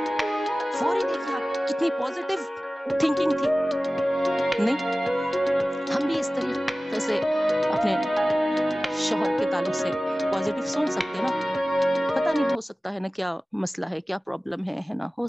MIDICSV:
0, 0, Header, 1, 6, 480
1, 0, Start_track
1, 0, Tempo, 540541
1, 654, Time_signature, 4, 2, 24, 8
1, 11146, End_track
2, 0, Start_track
2, 0, Title_t, "Soft synth lead"
2, 0, Program_c, 0, 80
2, 187, Note_on_c, 0, 68, 82
2, 425, Note_on_c, 0, 71, 90
2, 438, Note_off_c, 0, 68, 0
2, 663, Note_on_c, 0, 70, 94
2, 677, Note_off_c, 0, 71, 0
2, 903, Note_on_c, 0, 73, 104
2, 917, Note_off_c, 0, 70, 0
2, 1619, Note_off_c, 0, 73, 0
2, 2579, Note_on_c, 0, 73, 107
2, 3062, Note_on_c, 0, 75, 116
2, 3075, Note_off_c, 0, 73, 0
2, 3296, Note_on_c, 0, 73, 115
2, 3309, Note_off_c, 0, 75, 0
2, 4014, Note_on_c, 0, 70, 94
2, 4027, Note_off_c, 0, 73, 0
2, 4490, Note_off_c, 0, 70, 0
2, 4495, Note_on_c, 0, 71, 96
2, 4731, Note_on_c, 0, 73, 100
2, 4744, Note_off_c, 0, 71, 0
2, 5693, Note_off_c, 0, 73, 0
2, 6414, Note_on_c, 0, 75, 106
2, 6896, Note_on_c, 0, 77, 108
2, 6910, Note_off_c, 0, 75, 0
2, 7135, Note_on_c, 0, 75, 120
2, 7148, Note_off_c, 0, 77, 0
2, 7854, Note_on_c, 0, 71, 101
2, 7867, Note_off_c, 0, 75, 0
2, 8334, Note_on_c, 0, 73, 97
2, 8347, Note_off_c, 0, 71, 0
2, 8574, Note_on_c, 0, 75, 105
2, 8587, Note_off_c, 0, 73, 0
2, 9534, Note_off_c, 0, 75, 0
2, 10251, Note_on_c, 0, 73, 109
2, 10732, Note_on_c, 0, 75, 115
2, 10746, Note_off_c, 0, 73, 0
2, 10962, Note_off_c, 0, 75, 0
2, 10967, Note_on_c, 0, 73, 117
2, 11146, Note_off_c, 0, 73, 0
2, 11146, End_track
3, 0, Start_track
3, 0, Title_t, "Felt piano"
3, 0, Program_c, 1, 0
3, 0, Control_c, 1, 64, 127
3, 0, Note_on_c, 1, 63, 102
3, 0, Note_on_c, 1, 71, 75
3, 0, Note_on_c, 1, 75, 76
3, 0, Note_on_c, 1, 80, 75
3, 54, Note_off_c, 1, 63, 0
3, 54, Note_on_c, 1, 63, 95
3, 123, Note_off_c, 1, 63, 0
3, 175, Note_off_c, 1, 75, 0
3, 175, Note_on_c, 1, 75, 80
3, 243, Note_off_c, 1, 75, 0
3, 410, Note_on_c, 1, 63, 71
3, 526, Note_off_c, 1, 63, 0
3, 531, Note_off_c, 1, 80, 0
3, 531, Note_on_c, 1, 80, 72
3, 647, Note_off_c, 1, 80, 0
3, 651, Note_on_c, 1, 61, 94
3, 666, Control_c, 1, 64, 0
3, 669, Note_off_c, 1, 71, 0
3, 767, Note_off_c, 1, 61, 0
3, 819, Control_c, 1, 64, 127
3, 891, Note_on_c, 1, 66, 80
3, 1007, Note_off_c, 1, 66, 0
3, 1011, Note_on_c, 1, 61, 97
3, 1081, Note_off_c, 1, 61, 0
3, 1131, Note_on_c, 1, 70, 73
3, 1201, Note_off_c, 1, 70, 0
3, 1371, Note_on_c, 1, 61, 74
3, 1487, Note_off_c, 1, 61, 0
3, 1493, Note_on_c, 1, 73, 76
3, 1607, Note_off_c, 1, 73, 0
3, 1612, Note_on_c, 1, 61, 113
3, 1727, Note_off_c, 1, 61, 0
3, 1855, Note_on_c, 1, 66, 76
3, 1969, Note_off_c, 1, 66, 0
3, 1975, Note_on_c, 1, 61, 101
3, 2043, Note_off_c, 1, 61, 0
3, 2097, Note_on_c, 1, 70, 86
3, 2164, Note_off_c, 1, 70, 0
3, 2334, Note_on_c, 1, 61, 80
3, 2448, Note_off_c, 1, 61, 0
3, 2452, Note_on_c, 1, 73, 74
3, 2567, Note_off_c, 1, 73, 0
3, 2573, Note_on_c, 1, 61, 99
3, 2585, Control_c, 1, 64, 0
3, 2688, Note_off_c, 1, 61, 0
3, 2730, Control_c, 1, 64, 127
3, 2815, Note_on_c, 1, 66, 78
3, 2929, Note_off_c, 1, 66, 0
3, 2933, Note_on_c, 1, 61, 101
3, 3002, Note_off_c, 1, 61, 0
3, 3053, Note_on_c, 1, 70, 77
3, 3122, Note_off_c, 1, 70, 0
3, 3296, Note_on_c, 1, 61, 72
3, 3409, Note_off_c, 1, 61, 0
3, 3416, Note_on_c, 1, 73, 78
3, 3529, Note_off_c, 1, 73, 0
3, 3536, Note_on_c, 1, 61, 108
3, 3649, Note_off_c, 1, 61, 0
3, 3776, Note_on_c, 1, 66, 75
3, 3889, Note_off_c, 1, 66, 0
3, 3894, Note_on_c, 1, 61, 98
3, 3962, Note_off_c, 1, 61, 0
3, 4014, Note_on_c, 1, 70, 82
3, 4082, Note_off_c, 1, 70, 0
3, 4256, Note_on_c, 1, 61, 71
3, 4369, Note_off_c, 1, 61, 0
3, 4376, Note_on_c, 1, 73, 75
3, 4489, Note_off_c, 1, 73, 0
3, 4494, Note_on_c, 1, 61, 105
3, 4506, Control_c, 1, 64, 0
3, 4608, Note_off_c, 1, 61, 0
3, 4678, Control_c, 1, 64, 127
3, 4730, Note_on_c, 1, 66, 82
3, 4846, Note_off_c, 1, 66, 0
3, 4851, Note_on_c, 1, 61, 95
3, 4921, Note_off_c, 1, 61, 0
3, 4972, Note_on_c, 1, 71, 78
3, 5042, Note_off_c, 1, 71, 0
3, 5213, Note_on_c, 1, 61, 78
3, 5328, Note_off_c, 1, 61, 0
3, 5334, Note_on_c, 1, 73, 77
3, 5448, Note_off_c, 1, 73, 0
3, 5453, Note_on_c, 1, 61, 109
3, 5568, Note_off_c, 1, 61, 0
3, 5695, Note_on_c, 1, 66, 72
3, 5809, Note_off_c, 1, 66, 0
3, 5813, Note_on_c, 1, 61, 94
3, 5882, Note_off_c, 1, 61, 0
3, 5933, Note_on_c, 1, 71, 88
3, 6002, Note_off_c, 1, 71, 0
3, 6174, Note_on_c, 1, 61, 75
3, 6288, Note_off_c, 1, 61, 0
3, 6291, Note_on_c, 1, 73, 76
3, 6407, Note_off_c, 1, 73, 0
3, 6413, Note_on_c, 1, 63, 101
3, 6424, Control_c, 1, 64, 0
3, 6527, Note_off_c, 1, 63, 0
3, 6586, Control_c, 1, 64, 127
3, 6654, Note_on_c, 1, 71, 77
3, 6768, Note_off_c, 1, 71, 0
3, 6772, Note_on_c, 1, 63, 103
3, 6842, Note_off_c, 1, 63, 0
3, 6892, Note_on_c, 1, 75, 73
3, 6962, Note_off_c, 1, 75, 0
3, 7131, Note_on_c, 1, 63, 75
3, 7247, Note_off_c, 1, 63, 0
3, 7253, Note_on_c, 1, 80, 77
3, 7368, Note_off_c, 1, 80, 0
3, 7372, Note_on_c, 1, 63, 110
3, 7487, Note_off_c, 1, 63, 0
3, 7613, Note_on_c, 1, 71, 74
3, 7728, Note_off_c, 1, 71, 0
3, 7731, Note_on_c, 1, 63, 97
3, 7801, Note_off_c, 1, 63, 0
3, 7854, Note_on_c, 1, 75, 81
3, 7922, Note_off_c, 1, 75, 0
3, 8095, Note_on_c, 1, 63, 75
3, 8208, Note_off_c, 1, 63, 0
3, 8210, Note_on_c, 1, 80, 72
3, 8326, Note_off_c, 1, 80, 0
3, 8331, Note_on_c, 1, 61, 98
3, 8345, Control_c, 1, 64, 0
3, 8447, Note_off_c, 1, 61, 0
3, 8480, Control_c, 1, 64, 127
3, 8574, Note_on_c, 1, 66, 74
3, 8688, Note_off_c, 1, 66, 0
3, 8693, Note_on_c, 1, 61, 100
3, 8762, Note_off_c, 1, 61, 0
3, 8811, Note_on_c, 1, 70, 76
3, 8881, Note_off_c, 1, 70, 0
3, 9053, Note_on_c, 1, 61, 70
3, 9168, Note_off_c, 1, 61, 0
3, 9171, Note_on_c, 1, 73, 76
3, 9287, Note_off_c, 1, 73, 0
3, 9292, Note_on_c, 1, 61, 102
3, 9407, Note_off_c, 1, 61, 0
3, 9532, Note_on_c, 1, 75, 73
3, 9602, Note_off_c, 1, 75, 0
3, 9655, Note_on_c, 1, 66, 71
3, 9761, Note_off_c, 1, 66, 0
3, 9774, Note_on_c, 1, 66, 76
3, 9888, Note_off_c, 1, 66, 0
3, 9894, Note_on_c, 1, 73, 76
3, 9963, Note_off_c, 1, 73, 0
3, 10014, Note_on_c, 1, 63, 69
3, 10123, Note_off_c, 1, 63, 0
3, 10136, Note_on_c, 1, 63, 70
3, 10249, Note_off_c, 1, 63, 0
3, 10257, Note_on_c, 1, 61, 99
3, 10267, Control_c, 1, 64, 0
3, 10369, Note_off_c, 1, 61, 0
3, 10433, Control_c, 1, 64, 127
3, 10496, Note_on_c, 1, 61, 75
3, 10601, Note_off_c, 1, 61, 0
3, 10614, Note_on_c, 1, 61, 96
3, 10683, Note_off_c, 1, 61, 0
3, 10736, Note_on_c, 1, 70, 77
3, 10803, Note_off_c, 1, 70, 0
3, 10974, Note_on_c, 1, 61, 73
3, 11088, Note_off_c, 1, 61, 0
3, 11094, Note_on_c, 1, 73, 78
3, 11146, Note_off_c, 1, 73, 0
3, 11146, End_track
4, 0, Start_track
4, 0, Title_t, "String section"
4, 0, Program_c, 2, 48
4, 0, Note_on_c, 2, 47, 77
4, 0, Note_on_c, 2, 56, 77
4, 0, Note_on_c, 2, 63, 80
4, 0, Note_on_c, 2, 68, 79
4, 651, Note_off_c, 2, 56, 0
4, 653, Note_on_c, 2, 49, 82
4, 655, Note_off_c, 2, 47, 0
4, 955, Note_on_c, 2, 58, 74
4, 1088, Note_on_c, 2, 66, 71
4, 1423, Note_off_c, 2, 68, 0
4, 1612, Note_off_c, 2, 66, 0
4, 1613, Note_off_c, 2, 49, 0
4, 1614, Note_off_c, 2, 58, 0
4, 1615, Note_off_c, 2, 63, 0
4, 2572, Note_on_c, 2, 54, 82
4, 3194, Note_on_c, 2, 61, 87
4, 3404, Note_on_c, 2, 77, 91
4, 3432, Note_on_c, 2, 70, 79
4, 4491, Note_off_c, 2, 70, 0
4, 5120, Note_on_c, 2, 71, 85
4, 5262, Note_off_c, 2, 77, 0
4, 5355, Note_on_c, 2, 63, 87
4, 6413, Note_off_c, 2, 54, 0
4, 6414, Note_on_c, 2, 56, 73
4, 6898, Note_on_c, 2, 59, 85
4, 7182, Note_off_c, 2, 61, 0
4, 8332, Note_off_c, 2, 59, 0
4, 8332, Note_on_c, 2, 54, 81
4, 8333, Note_off_c, 2, 71, 0
4, 8334, Note_off_c, 2, 56, 0
4, 8889, Note_on_c, 2, 61, 78
4, 9198, Note_on_c, 2, 70, 91
4, 10889, Note_on_c, 2, 65, 75
4, 11021, Note_off_c, 2, 63, 0
4, 11146, Note_off_c, 2, 54, 0
4, 11146, Note_off_c, 2, 61, 0
4, 11146, Note_off_c, 2, 65, 0
4, 11146, Note_off_c, 2, 70, 0
4, 11146, End_track
5, 0, Start_track
5, 0, Title_t, "Detuned saw bass"
5, 0, Program_c, 3, 39
5, 2575, Note_on_c, 3, 30, 86
5, 4470, Note_off_c, 3, 30, 0
5, 4495, Note_on_c, 3, 30, 85
5, 6390, Note_off_c, 3, 30, 0
5, 6413, Note_on_c, 3, 32, 92
5, 8310, Note_off_c, 3, 32, 0
5, 8332, Note_on_c, 3, 27, 90
5, 10229, Note_off_c, 3, 27, 0
5, 10253, Note_on_c, 3, 30, 83
5, 11146, Note_off_c, 3, 30, 0
5, 11146, End_track
6, 0, Start_track
6, 0, Title_t, "Drums"
6, 53, Note_on_c, 9, 42, 40
6, 142, Note_off_c, 9, 42, 0
6, 172, Note_on_c, 9, 26, 73
6, 172, Note_on_c, 9, 42, 30
6, 261, Note_off_c, 9, 26, 0
6, 261, Note_off_c, 9, 42, 0
6, 410, Note_on_c, 9, 42, 73
6, 499, Note_off_c, 9, 42, 0
6, 533, Note_on_c, 9, 42, 44
6, 622, Note_off_c, 9, 42, 0
6, 654, Note_on_c, 9, 42, 30
6, 743, Note_off_c, 9, 42, 0
6, 892, Note_on_c, 9, 42, 76
6, 980, Note_off_c, 9, 42, 0
6, 1012, Note_on_c, 9, 42, 39
6, 1101, Note_off_c, 9, 42, 0
6, 1133, Note_on_c, 9, 42, 31
6, 1222, Note_off_c, 9, 42, 0
6, 1372, Note_on_c, 9, 42, 72
6, 1460, Note_off_c, 9, 42, 0
6, 1494, Note_on_c, 9, 42, 40
6, 1582, Note_off_c, 9, 42, 0
6, 2574, Note_on_c, 9, 36, 100
6, 2575, Note_on_c, 9, 42, 28
6, 2663, Note_off_c, 9, 36, 0
6, 2664, Note_off_c, 9, 42, 0
6, 2814, Note_on_c, 9, 42, 70
6, 2903, Note_off_c, 9, 42, 0
6, 2934, Note_on_c, 9, 42, 42
6, 3023, Note_off_c, 9, 42, 0
6, 3055, Note_on_c, 9, 36, 109
6, 3056, Note_on_c, 9, 42, 29
6, 3143, Note_off_c, 9, 36, 0
6, 3144, Note_off_c, 9, 42, 0
6, 3295, Note_on_c, 9, 42, 74
6, 3383, Note_off_c, 9, 42, 0
6, 3414, Note_on_c, 9, 42, 39
6, 3503, Note_off_c, 9, 42, 0
6, 3535, Note_on_c, 9, 36, 105
6, 3535, Note_on_c, 9, 42, 32
6, 3624, Note_off_c, 9, 36, 0
6, 3624, Note_off_c, 9, 42, 0
6, 3775, Note_on_c, 9, 42, 73
6, 3864, Note_off_c, 9, 42, 0
6, 3895, Note_on_c, 9, 42, 40
6, 3984, Note_off_c, 9, 42, 0
6, 4015, Note_on_c, 9, 26, 69
6, 4015, Note_on_c, 9, 36, 99
6, 4015, Note_on_c, 9, 42, 31
6, 4104, Note_off_c, 9, 26, 0
6, 4104, Note_off_c, 9, 36, 0
6, 4104, Note_off_c, 9, 42, 0
6, 4255, Note_on_c, 9, 42, 71
6, 4344, Note_off_c, 9, 42, 0
6, 4374, Note_on_c, 9, 42, 42
6, 4462, Note_off_c, 9, 42, 0
6, 4495, Note_on_c, 9, 36, 102
6, 4495, Note_on_c, 9, 42, 32
6, 4584, Note_off_c, 9, 36, 0
6, 4584, Note_off_c, 9, 42, 0
6, 4734, Note_on_c, 9, 42, 79
6, 4823, Note_off_c, 9, 42, 0
6, 4854, Note_on_c, 9, 42, 42
6, 4942, Note_off_c, 9, 42, 0
6, 4974, Note_on_c, 9, 36, 114
6, 4974, Note_on_c, 9, 42, 30
6, 5063, Note_off_c, 9, 36, 0
6, 5063, Note_off_c, 9, 42, 0
6, 5213, Note_on_c, 9, 42, 76
6, 5302, Note_off_c, 9, 42, 0
6, 5334, Note_on_c, 9, 42, 41
6, 5423, Note_off_c, 9, 42, 0
6, 5453, Note_on_c, 9, 36, 103
6, 5454, Note_on_c, 9, 42, 35
6, 5542, Note_off_c, 9, 36, 0
6, 5543, Note_off_c, 9, 42, 0
6, 5694, Note_on_c, 9, 42, 73
6, 5783, Note_off_c, 9, 42, 0
6, 5814, Note_on_c, 9, 42, 42
6, 5903, Note_off_c, 9, 42, 0
6, 5933, Note_on_c, 9, 36, 104
6, 5934, Note_on_c, 9, 26, 74
6, 5934, Note_on_c, 9, 42, 33
6, 6022, Note_off_c, 9, 26, 0
6, 6022, Note_off_c, 9, 36, 0
6, 6022, Note_off_c, 9, 42, 0
6, 6172, Note_on_c, 9, 42, 75
6, 6260, Note_off_c, 9, 42, 0
6, 6292, Note_on_c, 9, 42, 44
6, 6381, Note_off_c, 9, 42, 0
6, 6412, Note_on_c, 9, 36, 113
6, 6414, Note_on_c, 9, 42, 33
6, 6501, Note_off_c, 9, 36, 0
6, 6503, Note_off_c, 9, 42, 0
6, 6653, Note_on_c, 9, 42, 77
6, 6742, Note_off_c, 9, 42, 0
6, 6774, Note_on_c, 9, 42, 46
6, 6863, Note_off_c, 9, 42, 0
6, 6891, Note_on_c, 9, 36, 117
6, 6892, Note_on_c, 9, 42, 33
6, 6980, Note_off_c, 9, 36, 0
6, 6981, Note_off_c, 9, 42, 0
6, 7131, Note_on_c, 9, 42, 77
6, 7220, Note_off_c, 9, 42, 0
6, 7251, Note_on_c, 9, 42, 41
6, 7340, Note_off_c, 9, 42, 0
6, 7371, Note_on_c, 9, 42, 37
6, 7372, Note_on_c, 9, 36, 106
6, 7460, Note_off_c, 9, 42, 0
6, 7461, Note_off_c, 9, 36, 0
6, 7610, Note_on_c, 9, 42, 82
6, 7699, Note_off_c, 9, 42, 0
6, 7731, Note_on_c, 9, 42, 41
6, 7820, Note_off_c, 9, 42, 0
6, 7851, Note_on_c, 9, 36, 101
6, 7852, Note_on_c, 9, 26, 72
6, 7852, Note_on_c, 9, 42, 31
6, 7940, Note_off_c, 9, 36, 0
6, 7941, Note_off_c, 9, 26, 0
6, 7941, Note_off_c, 9, 42, 0
6, 8090, Note_on_c, 9, 42, 77
6, 8178, Note_off_c, 9, 42, 0
6, 8211, Note_on_c, 9, 42, 42
6, 8300, Note_off_c, 9, 42, 0
6, 8331, Note_on_c, 9, 36, 108
6, 8333, Note_on_c, 9, 42, 30
6, 8420, Note_off_c, 9, 36, 0
6, 8421, Note_off_c, 9, 42, 0
6, 8572, Note_on_c, 9, 42, 77
6, 8661, Note_off_c, 9, 42, 0
6, 8692, Note_on_c, 9, 42, 43
6, 8781, Note_off_c, 9, 42, 0
6, 8812, Note_on_c, 9, 36, 115
6, 8815, Note_on_c, 9, 42, 33
6, 8901, Note_off_c, 9, 36, 0
6, 8903, Note_off_c, 9, 42, 0
6, 9054, Note_on_c, 9, 42, 77
6, 9143, Note_off_c, 9, 42, 0
6, 9173, Note_on_c, 9, 42, 43
6, 9262, Note_off_c, 9, 42, 0
6, 9293, Note_on_c, 9, 36, 107
6, 9296, Note_on_c, 9, 42, 34
6, 9382, Note_off_c, 9, 36, 0
6, 9384, Note_off_c, 9, 42, 0
6, 9533, Note_on_c, 9, 42, 78
6, 9622, Note_off_c, 9, 42, 0
6, 9652, Note_on_c, 9, 42, 41
6, 9741, Note_off_c, 9, 42, 0
6, 9773, Note_on_c, 9, 26, 72
6, 9773, Note_on_c, 9, 36, 104
6, 9773, Note_on_c, 9, 42, 32
6, 9862, Note_off_c, 9, 26, 0
6, 9862, Note_off_c, 9, 36, 0
6, 9862, Note_off_c, 9, 42, 0
6, 10014, Note_on_c, 9, 42, 75
6, 10103, Note_off_c, 9, 42, 0
6, 10134, Note_on_c, 9, 42, 45
6, 10223, Note_off_c, 9, 42, 0
6, 10254, Note_on_c, 9, 36, 103
6, 10254, Note_on_c, 9, 42, 31
6, 10342, Note_off_c, 9, 36, 0
6, 10343, Note_off_c, 9, 42, 0
6, 10495, Note_on_c, 9, 42, 72
6, 10584, Note_off_c, 9, 42, 0
6, 10614, Note_on_c, 9, 42, 41
6, 10703, Note_off_c, 9, 42, 0
6, 10734, Note_on_c, 9, 36, 109
6, 10735, Note_on_c, 9, 42, 31
6, 10823, Note_off_c, 9, 36, 0
6, 10823, Note_off_c, 9, 42, 0
6, 10973, Note_on_c, 9, 42, 68
6, 11062, Note_off_c, 9, 42, 0
6, 11095, Note_on_c, 9, 42, 40
6, 11146, Note_off_c, 9, 42, 0
6, 11146, End_track
0, 0, End_of_file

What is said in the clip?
فوری دیکھیے آپ کتنی پازیٹو تھنکنگ تھی۔ نہیں، ہم بھی اس طریقے سے اپنے شوہر کے تعلق سے پازیٹیو سوچ سکتے نا۔ پتا نہیں ہو سکتا ہے نا کیا مسئلہ ہے، کیا پرابلم ہے ہے نا ہو